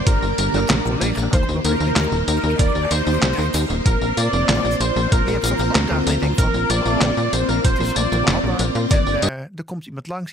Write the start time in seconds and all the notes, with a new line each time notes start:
Already playing: A#3 D4 G4 D5
0.06 G1 A#4, kick, closed hi-hat, tambourine
0.22 G1, tambourine
0.38 G1 A#4, closed hi-hat, tambourine
0.54 G1, tambourine
0.70 A#1, snare, clap, closed hi-hat, tambourine
0.86 A#1
1.01 A#1, closed hi-hat, tambourine
1.17 A#1, tambourine
1.33 D#2 D#4 G4 C5, kick, closed hi-hat, tambourine
1.49 D#2, tambourine
1.65 D#2 A#4, closed hi-hat, tambourine
1.80 D#2, tambourine
1.96 D#2, snare, clap, closed hi-hat, tambourine
2.12 D#1, tambourine
2.28 D#2 A#4, closed hi-hat, tambourine
2.44 D#2, tambourine
2.59 D#2 D5, kick, closed hi-hat, tambourine
2.75 D#2, tambourine
2.91 D#2 C5, closed hi-hat, tambourine
3.07 D#2, tambourine
3.22 C2, snare, clap, closed hi-hat, tambourine
3.38 D#2, tambourine
3.54 D#2, closed hi-hat, tambourine
3.70 D#1, tambourine
3.86 A#1 C4 F4 A#4, kick, closed hi-hat, tambourine
4.01 A#1, tambourine
4.17 A#2 D5, closed hi-hat, tambourine
4.33 F1, tambourine
4.49 A#1, snare, clap, closed hi-hat, tambourine
4.65 A#1, tambourine
4.80 A#1 C5, closed hi-hat, tambourine
4.96 A#1, tambourine
5.12 A#1 A#4, kick, closed hi-hat, tambourine
5.28 A#1, tambourine
5.43 A#1 A#4, closed hi-hat, tambourine
5.59 A#1, tambourine
5.75 D2, snare, clap, closed hi-hat, tambourine
5.91 D2
6.07 D2, closed hi-hat, tambourine
6.22 D2, tambourine
6.38 A#1 A#4, kick, closed hi-hat, tambourine
6.54 A#1, tambourine
6.70 A#1 D5, closed hi-hat, tambourine
6.86 A#1, tambourine
7.01 A#1, snare, clap, closed hi-hat, tambourine
7.17 A#2, tambourine
7.33 A#1 C5, closed hi-hat, tambourine
7.49 A#1 A#4, tambourine
7.65 A#1 C5, kick, closed hi-hat, tambourine
7.80 A#1, tambourine
7.96 A#1 D5, closed hi-hat, tambourine
8.12 A#1, tambourine
8.28 F1, snare, clap, closed hi-hat, tambourine
8.44 A#1
8.59 A#1, closed hi-hat, tambourine
8.75 A#2, tambourine
8.91 G1 A#3 G4 A#4 D5, kick, closed hi-hat, tambourine
9.07 G1, tambourine
9.22 G2 F5, closed hi-hat, tambourine